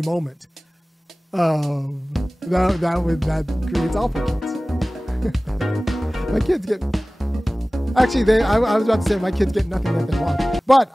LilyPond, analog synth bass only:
\new Staff \with { instrumentName = "Analog synth bass" } { \clef bass \time 4/4 \key gis \dorian \tempo 4 = 113 r1 | gis,,16 r8 b,,16 r8 b,,8 gis,,8 b,,8 r16 gis,,16 eis,,16 fis,,16 | gis,,16 r8 dis,16 r8 b,,8 r16 gis,,16 gis,8 r16 dis,16 fis,,16 gis,,16 | ais,,16 r8 cis,16 r8 cis,8 ais,,8 cis,8 r16 ais,,16 fis,,16 gis,,16 |
ais,,16 r8 eis,16 r8 cis,8 r16 ais,,16 ais,8 r16 eis,16 eis,,16 fis,,16 | }